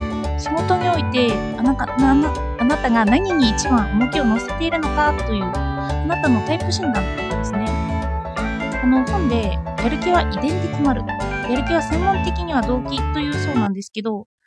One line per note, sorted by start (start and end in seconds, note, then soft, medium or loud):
0.00 0.21 A2 medium
0.00 0.10 D4 medium
0.00 0.22 D5 medium
0.10 0.16 D2 medium
0.10 0.24 D4 soft
0.10 0.23 F#4 medium
0.10 0.19 D5 medium
0.10 0.19 F#5 medium
0.10 0.19 A5 medium
0.23 0.39 D2 loud
0.23 0.56 D3 medium
0.23 0.37 D5 loud
0.23 0.37 F#5 medium
0.23 0.38 A5 loud
0.45 0.52 D2 medium
0.45 0.80 A4 medium
0.45 0.53 D5 medium
0.45 0.53 F#5 medium
0.45 0.54 A5 loud
0.57 0.75 G2 medium
0.57 0.80 D3 medium
0.57 0.80 A3 medium
0.57 0.81 D4 medium
0.57 0.79 F#4 medium
0.57 0.73 D5 medium
0.57 0.73 F#5 medium
0.57 0.73 B5 medium
0.81 0.90 A2 medium
0.81 0.94 D4 soft
0.81 0.93 F#4 medium
0.81 1.16 B4 medium
0.81 0.89 D5 medium
0.81 0.89 F#5 medium
0.81 0.89 A5 medium
0.93 1.10 F#2 loud
0.93 1.62 A2 medium
0.93 1.08 D5 medium
0.93 1.08 F#5 medium
0.93 1.08 A5 medium
1.17 1.23 F#2 medium
1.17 1.28 D5 medium
1.17 1.25 D5 medium
1.17 1.25 F#5 medium
1.17 1.25 A5 medium
1.28 1.46 F#1 medium
1.28 1.51 D3 medium
1.28 1.51 A3 medium
1.28 1.52 D4 medium
1.28 1.51 F#4 medium
1.28 1.51 D5 medium
1.28 1.43 D5 medium
1.28 1.44 F#5 medium
1.28 1.44 A5 loud
1.52 1.58 F#1 medium
1.52 1.65 D4 soft
1.52 1.64 F#4 medium
1.52 1.60 D5 medium
1.52 1.60 F#5 medium
1.52 1.60 A5 medium
1.64 1.81 G1 loud
1.64 2.34 G2 medium
1.64 1.78 D5 loud
1.64 1.78 G5 loud
1.64 1.79 B5 loud
1.87 1.93 G1 medium
1.87 2.22 A4 medium
1.87 1.96 D5 medium
1.87 1.96 G5 medium
1.87 1.96 B5 medium
1.99 2.16 B1 medium
1.99 2.21 D3 medium
1.99 2.22 G3 medium
1.99 2.22 B3 medium
1.99 2.21 G4 medium
1.99 2.15 D5 medium
1.99 2.15 G5 medium
1.99 2.15 B5 medium
2.22 2.33 D2 medium
2.22 2.36 B3 soft
2.22 2.35 G4 medium
2.22 2.58 B4 medium
2.22 2.31 D5 medium
2.22 2.31 G5 medium
2.22 2.31 B5 medium
2.35 2.52 B1 medium
2.35 2.68 D3 medium
2.35 2.50 D5 medium
2.35 2.50 G5 medium
2.35 2.50 B5 medium
2.58 2.65 B1 medium
2.58 2.66 D5 medium
2.58 2.69 D5 medium
2.58 2.66 G5 medium
2.58 2.66 B5 medium
2.70 2.87 G1 medium
2.70 2.92 D3 medium
2.70 2.93 G3 medium
2.70 2.93 B3 loud
2.70 2.93 G4 loud
2.70 2.84 D5 medium
2.70 2.93 D5 medium
2.70 2.85 G5 medium
2.70 2.85 B5 loud
2.94 2.99 G1 medium
2.94 3.07 B3 soft
2.94 3.06 G4 medium
2.94 3.02 D5 medium
2.94 3.02 G5 medium
2.94 3.02 D6 medium
3.07 3.23 G1 loud
3.07 3.75 G2 medium
3.07 3.20 D5 medium
3.07 3.21 G5 medium
3.07 3.29 A5 loud
3.07 3.21 B5 loud
3.29 3.35 G1 medium
3.29 3.37 D5 medium
3.29 3.37 G5 medium
3.29 3.42 G5 medium
3.29 3.37 C#6 loud
3.41 3.58 B1 loud
3.41 3.64 D3 medium
3.41 3.64 G3 medium
3.41 3.64 B3 medium
3.41 3.63 G4 medium
3.41 3.55 D5 medium
3.41 3.64 A5 medium
3.41 3.56 B5 medium
3.64 3.74 D2 medium
3.64 3.78 B3 soft
3.64 3.77 G4 medium
3.64 3.72 D5 medium
3.64 3.72 G5 medium
3.64 3.79 G#5 medium
3.64 3.72 B5 medium
3.77 3.94 B1 loud
3.77 4.11 D3 medium
3.77 3.91 D5 medium
3.77 3.91 G5 medium
3.77 4.00 G5 loud
3.77 3.91 B5 medium
4.00 4.06 B1 medium
4.00 4.07 D5 medium
4.00 4.13 F5 medium
4.00 4.07 G5 medium
4.00 4.08 B5 medium
4.12 4.29 G1 medium
4.12 4.34 D3 medium
4.12 4.35 G3 medium
4.12 4.35 B3 medium
4.12 4.34 G4 loud
4.12 4.26 D5 medium
4.12 4.26 G5 medium
4.12 4.35 G5 medium
4.12 4.27 B5 loud
4.35 4.41 G1 medium
4.35 4.48 B3 soft
4.35 4.47 G4 medium
4.35 4.43 D5 medium
4.35 4.48 F5 medium
4.35 4.43 G5 medium
4.35 4.44 B5 medium
4.48 4.64 G1 loud
4.48 5.17 G2 medium
4.48 4.70 D5 medium
4.48 4.62 D5 loud
4.48 4.62 G5 medium
4.48 4.63 B5 loud
4.71 4.76 G1 medium
4.71 4.78 D5 medium
4.71 4.82 F5 medium
4.71 4.79 G5 medium
4.71 4.79 B5 loud
4.83 4.99 B1 medium
4.83 5.05 D3 medium
4.83 5.06 G3 medium
4.83 5.06 B3 medium
4.83 5.05 G4 loud
4.83 5.05 D5 medium
4.83 4.97 D5 medium
4.83 4.98 G5 medium
4.83 4.98 B5 medium
5.06 5.15 D2 medium
5.06 5.19 B3 soft
5.06 5.18 G4 medium
5.06 5.18 A4 medium
5.06 5.14 D5 medium
5.06 5.14 G5 medium
5.06 5.15 B5 medium
5.18 5.34 B1 loud
5.18 5.53 B2 medium
5.18 5.40 D5 medium
5.18 5.32 D5 medium
5.18 5.33 G5 medium
5.18 5.33 B5 medium
5.40 5.47 B1 medium
5.40 5.53 A4 medium
5.40 5.49 D5 medium
5.40 5.49 G5 medium
5.40 5.49 B5 medium
5.53 5.70 C#2 medium
5.53 5.88 C#3 medium
5.53 5.88 G4 loud
5.53 5.67 D5 medium
5.53 5.68 G5 medium
5.53 5.68 B5 loud
5.77 5.82 C#2 medium
5.77 5.84 D5 medium
5.77 5.84 G5 medium
5.77 5.85 B5 medium
5.89 6.05 D2 medium
5.89 6.22 D3 medium
5.89 6.03 D5 loud
5.89 6.03 F#5 medium
5.89 6.03 A5 loud
6.12 6.17 D2 medium
6.12 6.20 D5 medium
6.12 6.20 F#5 medium
6.12 6.81 A5 loud
6.12 6.20 A5 loud
6.24 6.40 G2 medium
6.24 6.46 D3 medium
6.24 6.47 A3 medium
6.24 6.47 D4 medium
6.24 6.45 F#4 loud
6.24 6.38 D5 medium
6.24 6.39 F#5 medium
6.47 6.56 A2 medium
6.47 6.61 D4 soft
6.47 6.59 F#4 medium
6.47 6.55 D5 medium
6.47 6.55 F#5 medium
6.47 6.55 A5 medium
6.60 6.76 F#2 loud
6.60 7.28 A2 medium
6.60 6.74 D5 medium
6.60 6.74 F#5 medium
6.60 6.74 A5 medium
6.83 6.88 F#2 medium
6.83 6.91 D5 medium
6.83 6.95 F#5 medium
6.83 6.91 F#5 medium
6.83 6.91 A5 medium
6.94 7.11 B1 loud
6.94 7.17 D3 medium
6.94 7.17 A3 medium
6.94 7.18 D4 medium
6.94 7.17 F#4 medium
6.94 7.09 D5 medium
6.94 7.16 E5 loud
6.94 7.09 F#5 medium
6.94 7.09 A5 loud
7.17 7.24 B1 medium
7.17 7.31 D4 soft
7.17 7.30 F#4 medium
7.17 7.26 D5 medium
7.17 7.30 E5 medium
7.17 7.26 F#5 medium
7.17 7.26 A5 medium
7.30 7.47 A1 loud
7.30 7.99 A2 medium
7.30 7.53 B4 medium
7.30 7.45 C#5 medium
7.30 7.45 E5 medium
7.30 7.45 A5 loud
7.53 7.59 A1 medium
7.53 8.22 A4 medium
7.53 7.61 C#5 medium
7.53 7.61 E5 medium
7.53 7.61 F#5 loud
7.66 7.82 D2 medium
7.66 7.88 E3 medium
7.66 7.88 A3 medium
7.66 7.89 C#4 loud
7.66 7.87 E4 medium
7.66 7.80 C#5 medium
7.66 7.80 E5 medium
7.66 7.80 A5 medium
7.88 7.98 E2 medium
7.88 8.02 C#4 soft
7.88 8.01 E4 medium
7.88 7.97 C#5 medium
7.88 7.97 E5 medium
7.88 7.97 A5 medium
8.02 8.18 C#2 loud
8.02 8.70 E2 medium
8.02 8.15 C#5 medium
8.02 8.15 E5 medium
8.02 8.16 A5 medium
8.24 8.30 C#2 medium
8.24 8.32 C#5 medium
8.24 8.32 E5 medium
8.24 8.32 A5 loud
8.36 8.53 A1 medium
8.36 8.59 E3 medium
8.36 8.59 A3 medium
8.36 8.60 C#4 medium
8.36 8.59 E4 medium
8.36 8.51 C#5 loud
8.36 8.60 E5 medium
8.36 8.51 E5 medium
8.36 8.59 G5 medium
8.36 8.51 A5 loud
8.59 8.65 A1 medium
8.59 8.73 C#4 soft
8.59 8.72 E4 medium
8.59 8.71 A4 medium
8.59 8.68 C#5 medium
8.59 8.68 E5 medium
8.59 8.72 F5 medium
8.59 8.68 A5 medium
8.72 8.89 A1 medium
8.72 9.40 A2 medium
8.72 8.94 E4 medium
8.72 8.95 C5 medium
8.72 8.87 C#5 loud
8.72 8.87 E5 medium
8.72 8.87 A5 loud
8.95 9.01 A1 medium
8.95 9.03 C#5 medium
8.95 9.30 C#5 medium
8.95 9.03 E5 medium
8.95 9.03 A5 loud
9.07 9.24 D2 medium
9.07 9.29 E3 medium
9.07 9.29 A3 loud
9.07 9.30 C#4 loud
9.07 9.29 E4 medium
9.07 9.21 C#5 medium
9.07 9.22 E5 medium
9.07 9.22 A5 medium
9.30 9.40 E2 medium
9.30 9.43 C#4 soft
9.30 9.42 E4 medium
9.30 9.38 C#5 medium
9.30 9.38 E5 medium
9.30 9.39 A5 medium
9.43 9.59 C#2 loud
9.43 10.11 E2 medium
9.43 9.57 C#5 medium
9.43 9.57 E5 medium
9.43 9.58 A5 medium
9.65 9.71 C#2 medium
9.65 9.73 C#5 medium
9.65 9.74 E5 medium
9.65 9.74 A5 loud
9.78 9.94 A1 medium
9.78 10.00 E3 medium
9.78 10.01 A3 medium
9.78 10.01 C#4 loud
9.78 10.00 E4 medium
9.78 9.92 C#5 loud
9.78 10.01 E5 medium
9.78 9.92 E5 medium
9.78 10.01 G5 loud
9.78 9.92 A5 loud
10.01 10.07 A1 medium
10.01 10.15 C#4 soft
10.01 10.13 E4 medium
10.01 10.13 A4 medium
10.01 10.09 C#5 medium
10.01 10.09 E5 medium
10.01 10.14 F5 medium
10.01 10.09 A5 medium
10.13 10.30 D2 loud
10.13 10.47 D3 medium
10.13 10.35 A4 medium
10.13 10.37 C5 medium
10.13 10.27 D5 medium
10.13 10.27 F#5 medium
10.13 10.27 A5 loud
10.37 10.42 D2 medium
10.37 10.44 D5 loud
10.37 10.71 D5 loud
10.37 10.45 F#5 medium
10.37 10.45 A5 loud
10.48 10.65 G2 medium
10.48 10.83 D3 medium
10.48 10.83 A3 medium
10.48 10.84 D4 medium
10.48 10.84 F#4 loud
10.48 10.63 D5 medium
10.48 10.64 F#5 medium
10.48 10.64 A5 medium
10.72 10.81 A2 medium
10.72 10.80 D5 medium
10.72 10.80 F#5 medium
10.72 10.80 A5 medium
10.84 11.01 G1 loud
10.84 11.53 G2 medium
10.84 10.98 D5 medium
10.84 10.98 G5 medium
10.84 10.99 B5 loud
11.07 11.13 G1 medium
11.07 11.15 D5 medium
11.07 11.15 G5 medium
11.07 11.20 A5 loud
11.07 11.15 B5 medium
11.19 11.35 G1 medium
11.19 11.42 D3 medium
11.19 11.43 G3 medium
11.19 11.43 B3 medium
11.19 11.41 G4 loud
11.19 11.33 D5 medium
11.19 11.32 F5 medium
11.19 11.34 G5 medium
11.19 11.34 B5 loud
11.31 11.44 G5 medium
11.42 11.48 G1 medium
11.42 11.56 B3 soft
11.42 11.55 G4 medium
11.42 11.51 D5 medium
11.42 11.51 G5 medium
11.42 11.55 A5 medium
11.42 11.51 B5 medium
11.55 11.71 A1 loud
11.55 12.24 A2 medium
11.55 11.69 C#5 loud
11.55 11.69 E5 medium
11.55 11.67 F5 loud
11.55 11.70 A5 loud
11.67 11.78 G5 medium
11.77 11.83 A1 medium
11.77 11.85 C#5 medium
11.77 11.86 E5 medium
11.77 11.86 A5 loud
11.77 11.91 A5 medium
11.90 12.06 D2 loud
11.90 12.25 E3 medium
11.90 12.26 A3 medium
11.90 12.26 C#4 medium
11.90 12.27 E4 medium
11.90 12.05 C#5 medium
11.90 12.05 E5 medium
11.90 12.02 F5 medium
11.90 12.05 A5 medium
12.02 12.14 G5 loud
12.13 12.22 E2 medium
12.13 12.21 C#5 medium
12.13 12.21 E5 medium
12.13 12.94 A5 loud
12.13 12.22 A5 medium
12.25 12.41 C#2 loud
12.25 12.61 B2 medium
12.25 12.40 C#5 medium
12.25 12.40 E5 medium
12.25 12.41 A5 medium
12.49 12.54 C#2 medium
12.49 12.57 C#5 medium
12.49 12.57 E5 medium
12.49 12.57 A5 medium
12.61 12.77 A1 medium
12.61 12.97 C#3 medium
12.61 12.75 C#5 loud
12.61 12.76 E5 loud
12.61 12.76 A5 loud
12.84 12.89 A1 medium
12.84 12.92 C#5 medium
12.84 12.92 E5 medium
12.84 12.93 B5 loud
12.97 13.13 D2 loud
12.97 13.31 D3 medium
12.97 13.20 A4 loud
13.20 13.25 D2 medium
13.20 13.55 C5 medium
13.32 13.49 G2 loud
13.32 13.54 D3 medium
13.32 13.55 A3 medium
13.32 13.55 D4 medium
13.32 13.53 F#4 medium
13.54 13.65 A2 medium
13.54 13.67 D4 soft
13.54 13.67 F#4 medium
13.54 13.67 A4 medium